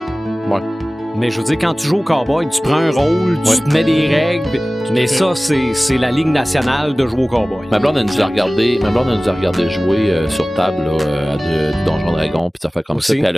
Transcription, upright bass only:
2.99 A1
3.53 A1
4.07 A1
4.44 A1
5.54 E1
5.90 F#1
6.45 F#1
7.00 E1
7.35 F#1
8.81 F#1
9.35 F#1
9.90 F#1
10.27 F#1
11.36 F#1
11.73 G1
12.28 G1

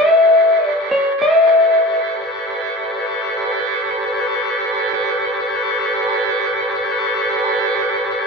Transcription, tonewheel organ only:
Already playing: G4 A4 B4 C#5
1.18 G#4 A#4 C5 D5
1.47 G4 A4 B4 C#5
4.93 G4 A4 B4 C#5

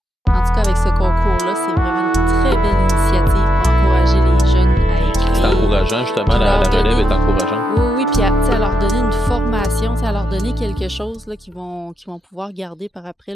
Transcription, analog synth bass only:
0.27 E1
2.14 E1
2.72 F#1
3.64 B1
4.77 D1
5.14 E1
6.27 D1
8.14 D1
8.72 E1
9.65 A1
10.77 C2
11.15 D1
11.52 A1
11.72 D1

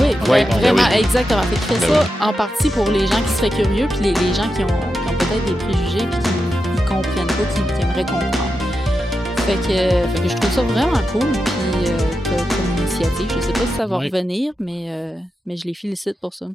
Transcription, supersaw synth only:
2.27 C5
2.34 A#4
2.60 D5
2.86 C5
3.38 A#4
3.64 A4
3.90 G4
4.42 A4
4.68 C5
4.95 A#4
5.47 A4
5.73 G4
5.99 F4
6.51 C5
6.78 D#5
7.04 D5
7.56 D#5
7.82 G5
8.08 F5
8.60 C5
8.86 D5
9.12 A#4
9.90 F4
10.68 A#4
10.95 D5
11.21 C5
11.73 A#4
11.99 A4
12.25 G4
12.77 A4
13.03 C5
13.30 A#4

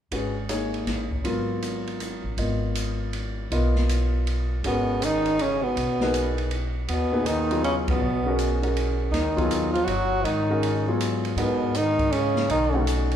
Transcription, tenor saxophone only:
4.68 B3
5.04 D#4
5.42 C#4
5.63 B3
6.89 B3
7.26 D#4
7.64 C#4
7.90 B3
9.12 D#4
9.73 F4
9.85 F#4
10.25 D#4
11.38 B3
11.76 D#4
12.12 C#4
12.51 D#4

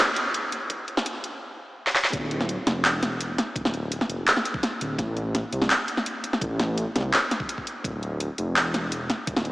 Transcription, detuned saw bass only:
2.13 D1
2.66 F1
2.84 E1
3.56 D1
4.09 F1
4.81 D1
4.99 A1
5.52 C2
6.41 A1
6.96 C2
7.85 D1
8.38 F1
8.56 E1
9.27 D1

